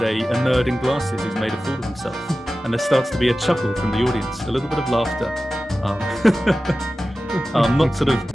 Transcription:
Already playing: G2 F3 A#3 D4 F4 A#4 D5 G5
0.06 pandeiro, maracas
0.20 D5, pandeiro
0.34 F3 A#3 D4 F4 A#4 D5 G5, pandeiro, tamborim, maracas
0.53 D2 D3 C5, pandeiro, maracas, surdo
0.69 A#4 D5 G5, pandeiro, maracas
0.84 F3 A#3 D4 F4 A#4 D5 G5, pandeiro, tamborim, maracas
0.99 G2 A#4 D5 G5, pandeiro, maracas, surdo
1.18 G2 F3 A#3 D4 F4 A#4 D5 G5, pandeiro, maracas, surdo
1.36 pandeiro, tamborim, maracas, surdo
1.49 F3 A#3 D4 F4 A#4 D5 G5, pandeiro, tamborim
1.64 F4 A#4 D5 G5, pandeiro, maracas, surdo
1.82 A1 D3, pandeiro, tamborim, maracas, surdo
1.99 F3 A#3 D4 A#4 D5 G5, pandeiro, maracas
2.12 F4 A#4 D5 G5, pandeiro
2.28 C4 F4 A4 A#4 D5 G5, pandeiro, maracas, surdo
2.46 D2 D3 F4 A4 C5 D5, pandeiro, tamborim, maracas, surdo
2.65 pandeiro, maracas
2.78 D5, pandeiro, maracas
2.92 C4 F4 A4 C5 D5, pandeiro, tamborim, maracas
3.11 A1 A2 C5, pandeiro, maracas, surdo
3.28 A4 C5 D5, pandeiro, maracas
3.42 C4 F4 A4 B4 C5 D5, pandeiro, tamborim, maracas
3.57 G#1 A4 C5 D5, pandeiro, maracas, surdo
3.76 G1 G2 F3 B3 D4 D#4 G4 B4 F5, pandeiro, maracas, surdo
3.93 pandeiro, tamborim, maracas, surdo
4.06 F3 B3 D4 D#4 G4 B4 F5, pandeiro, tamborim, maracas
4.21 D4 G4 B4 F5, pandeiro, maracas, surdo
4.40 B1 D3, pandeiro, tamborim, maracas, surdo
4.57 F3 B3 D#4 G4 B4 F5, pandeiro, maracas
4.70 D4 G4 B4 F5 G5, pandeiro
4.85 D#3 A#3 G4 B4 F5, pandeiro, maracas, surdo
5.04 C2 C3 D#4 A#4 C5 D#5, pandeiro, tamborim, maracas, surdo
5.22 pandeiro, maracas
5.36 pandeiro, maracas
5.51 D#3 A#3 D4 D#4 A#4 C5 D#5, pandeiro, tamborim, maracas
5.69 G2 D5, pandeiro, maracas, surdo
5.86 A#4 C5 D#5, pandeiro, maracas
6.00 D#3 A#3 D4 D#4 A#4 C5 D#5, pandeiro, tamborim
6.14 C2 A#4 C5 D#5, pandeiro, maracas, surdo
6.32 C2 C3 D#3 A#3 D4 D#4 A#4 C5, pandeiro, maracas, surdo
6.52 pandeiro, tamborim, maracas, surdo
6.64 D#3 A#3 D4 D#4 A#4 C5 D#5, pandeiro, tamborim
6.79 D#4 A#4 C5 D#5, pandeiro, maracas, surdo
6.99 D2 G2, pandeiro, tamborim, maracas, surdo
7.15 D#3 A#3 D4 A#4 C5 D#5, pandeiro, maracas
7.28 D#4 A#4 C5 D#5, pandeiro
7.44 F3 A#3 D4 A#4 C5 D#5, pandeiro, maracas, surdo
7.63 G1 G2 G4 A#4 D5 F5, pandeiro, tamborim, maracas, surdo
7.81 pandeiro, maracas
7.95 pandeiro
8.09 F3 A#3 D4 G4 A#4 D5 F5, pandeiro, tamborim, maracas
8.28 D3

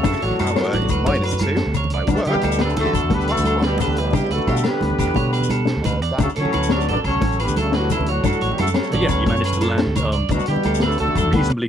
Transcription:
Already playing: C#3 A3 F#4 A4
0.03 F#2 D4 A4, kick, closed hi-hat, high conga, low agogo, shekere
0.13 shekere
0.22 A1 A2 F#3 D4 F#4 C#5, closed hi-hat, low conga
0.31 low conga
0.39 F#2 A4, closed hi-hat, high conga, low agogo
0.46 shekere
0.56 A2 F#3 D4 F#4 C#5, snare, closed hi-hat, low agogo
0.64 shekere
0.73 A1 D5, closed hi-hat, high conga
0.82 low conga
0.89 D2 B4, kick, closed hi-hat, low agogo, shekere
0.98 C#2
1.06 F#2 C#5, kick, closed hi-hat, high conga, low conga
1.14 shekere
1.23 B4, closed hi-hat, low agogo
1.31 low conga, shekere
1.40 A4, closed hi-hat, high conga, low agogo, shekere
1.57 D4, snare, closed hi-hat
1.67 D2
1.74 D2 C#5, closed hi-hat, low agogo, shekere
1.84 low conga
1.90 C#2 D5, closed hi-hat
2.02 low conga
2.07 D2 B3 D4, kick, closed hi-hat, high conga, low agogo, shekere
2.12 G2 D3 D4
2.17 shekere
2.25 D3 E4 G4, closed hi-hat, low conga
2.29 B2 G3 G4
2.35 low conga
2.41 D2 A4, closed hi-hat, high conga, low agogo
2.52 shekere
2.59 B3 D4 B4, snare, closed hi-hat, low agogo
2.63 D3 A3 A4
2.70 shekere
2.76 D2 A3 F#4 A4, closed hi-hat, high conga
2.81 D3
2.86 low conga
2.94 E2 A4, kick, closed hi-hat, low agogo, shekere
3.04 E2
3.10 D2 B3 G4 B4, kick, closed hi-hat, high conga, low conga
3.17 D3, shekere
3.28 A3 F#4 A4 B4, closed hi-hat, low agogo
3.34 D2 D3, low conga, shekere
3.44 A4, closed hi-hat, high conga, low agogo, shekere
3.61 G3 D4 G4 B4, snare, closed hi-hat
3.68 B2
3.78 B3 G4 A4 B4, closed hi-hat, high conga, low agogo, shekere
3.84 D2 D3, low conga
3.97 B2 G3 E4 G4 B4, closed hi-hat
4.13 C#3 D4 G4, kick, closed hi-hat, high conga, low agogo, shekere
4.29 D2 A3 F#4 A4 B4, closed hi-hat, shekere
4.34 D3
4.38 low conga
4.47 B2 G4, kick, closed hi-hat, high conga, low conga, low agogo
4.56 low conga, shekere
4.64 B3 G4 B4, snare, closed hi-hat, low agogo
4.68 D3
4.74 low conga
4.81 D2, closed hi-hat, high conga, low conga
4.90 low conga
4.98 D2 G4, kick, closed hi-hat, low agogo, shekere
5.07 E2
5.14 B2 B3 C#5, kick, closed hi-hat, high conga, shekere
5.32 B4, closed hi-hat, low conga, low agogo, shekere
5.41 low conga, shekere
5.50 A4, closed hi-hat, high conga, low agogo, shekere
5.65 D4, snare, closed hi-hat
5.77 D2
5.84 D2 B4, closed hi-hat, high conga, low conga, low agogo, shekere
5.92 low conga
6.02 E2 D5, closed hi-hat
6.18 D2 A3 D4 F#4 A4, kick, closed hi-hat, high conga, low agogo, shekere
6.23 C#3
6.30 shekere
6.36 D3 C#4 A4 C#5, closed hi-hat, low conga
6.40 F#3
6.45 low conga
6.52 D2 B4, closed hi-hat, high conga, low agogo
6.63 shekere
6.69 C#4 C#5, snare, closed hi-hat, low agogo
6.73 F#3 D4 A4 D5
6.81 shekere
6.88 A1 F#3 D4 A4 B4 D5, closed hi-hat
6.97 low conga
7.04 C#2 F#3 C#4 A4 C#5, kick, closed hi-hat, low agogo
7.15 C#2
7.21 A1 C#4, kick, closed hi-hat, high conga, low conga
7.32 shekere
7.40 B3 G4 B4, closed hi-hat, low agogo
7.45 D2 D3, low conga, shekere
7.56 A3 F#4 A4, closed hi-hat, high conga, low agogo, shekere
7.61 C#3
7.72 F#3 D4 F#4 B4, snare, closed hi-hat
7.78 A2
7.90 E3 C#4 E4 A4, closed hi-hat, high conga, low agogo, shekere
7.95 G2
8.00 D2, low conga
8.06 F#3 D4 F#4 C#5, closed hi-hat
8.13 A2
8.17 low conga
8.24 F#2 D4 A4, kick, closed hi-hat, high conga, low agogo, shekere
8.33 shekere
8.41 A1 C#5, closed hi-hat, low conga
8.50 G3 E4 G4, low conga
8.56 F#2 B2 F#4 A4, closed hi-hat, high conga, low agogo
8.61 C#3 A3 A4
8.67 shekere
8.74 F#3 C#4 A4 C#5, snare, closed hi-hat, low agogo
8.83 shekere
8.92 A1 D5, closed hi-hat, high conga
9.01 low conga
9.09 D2 B4, kick, snare, closed hi-hat, low agogo, shekere
9.19 C#2
9.26 F#2 C#5, muted nylon-string guitar stroke, kick, closed hi-hat, high conga, low conga
9.36 shekere
9.44 B4, closed hi-hat, low agogo
9.53 low conga, shekere
9.61 A4, closed hi-hat, high conga, low agogo, shekere
9.78 D4, snare, closed hi-hat
9.87 D2
9.95 D2 C#5, closed hi-hat, high conga, low agogo, shekere
10.05 low conga
10.12 C#2 D5, closed hi-hat
10.22 low conga
10.28 D2 B2 F#3 D4 F#4, kick, closed hi-hat, high conga, low agogo, shekere
10.33 D4
10.39 shekere
10.46 B2 D3 G3 E4 G4, closed hi-hat, low conga
10.56 low conga
10.63 D2 A4, closed hi-hat, high conga, low agogo
10.75 shekere
10.80 B3 D4 B4, snare, closed hi-hat, low agogo
10.84 D3 A3 A4
10.92 shekere
10.98 D2 D3 A3 F#4 A4, closed hi-hat
11.08 low conga
11.15 E2 A4, kick, closed hi-hat, low agogo, shekere
11.27 E2
11.33 D2 D3 B3 G4 B4, kick, closed hi-hat, high conga, low conga
11.44 shekere
11.50 closed hi-hat

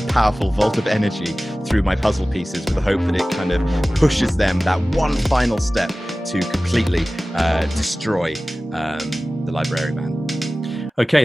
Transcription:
Already playing: C3 D#3 G3 A#3 D4 D#4 G4 A#4
0.09 kick, closed hi-hat
0.42 kick
0.61 D4 D#4 G4 A#4, closed hi-hat
0.74 snare, closed hi-hat
0.93 snare
1.26 closed hi-hat
1.38 closed hi-hat
1.70 C2, kick
2.03 snare, closed hi-hat
2.55 closed hi-hat
2.67 F1 F3 C4 D#4 A4, kick, closed hi-hat
2.87 F2
3.19 C4 D#4 G4 A4, closed hi-hat
3.32 snare, closed hi-hat
3.51 A1
3.84 kick, closed hi-hat
3.96 closed hi-hat
4.16 C2
4.29 F2, kick
4.48 snare, closed hi-hat
4.61 snare, closed hi-hat
4.93 F1, snare
5.13 closed hi-hat
5.16 closed hi-hat
5.19 closed hi-hat
5.22 A#3, kick, closed hi-hat
5.25 F3 D5, closed hi-hat
5.30 closed hi-hat
5.35 closed hi-hat
5.40 closed hi-hat
5.45 closed hi-hat
5.58 kick
5.77 closed hi-hat
5.89 snare, closed hi-hat
6.09 snare, closed hi-hat
6.42 snare, closed hi-hat
6.54 F2, snare, closed hi-hat
6.74 snare, closed hi-hat
6.87 kick
6.97 snare
7.06 closed hi-hat
7.19 snare, closed hi-hat
7.38 D2, snare, closed hi-hat
7.51 D4 D#4 G4 A#4
7.62 snare
7.71 closed hi-hat
7.83 C3 D#3 G3 A#3, closed hi-hat
8.35 closed hi-hat
8.48 closed hi-hat
9.00 closed hi-hat
9.12 closed hi-hat
9.64 closed hi-hat
9.77 closed hi-hat
10.29 closed hi-hat
10.42 closed hi-hat

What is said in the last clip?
powerful volt of energy through my puzzle pieces with the hope that it kind of pushes them that one final step to completely uh, destroy um, the library man. Okay,